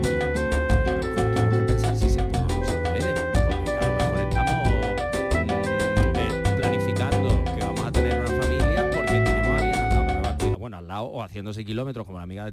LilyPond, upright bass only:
\new Staff \with { instrumentName = "Upright bass" } { \clef bass \time 4/4 \key d \mixolydian \tempo 4 = 91 d,8. d,16 d,8 r16 a,,16 a,,8 a,,8 fis,,8 e,,8 | e,8. e,16 e,8 r16 b,,16 b,,8. b,,16 e,8. e,16 | e,8. e,16 e,8 r16 g,16 g,8. g,16 e,8. cis,16 | d,8. d,16 d,8 r16 a,,16 a,,8. a,,16 d,8. aes,,16 | }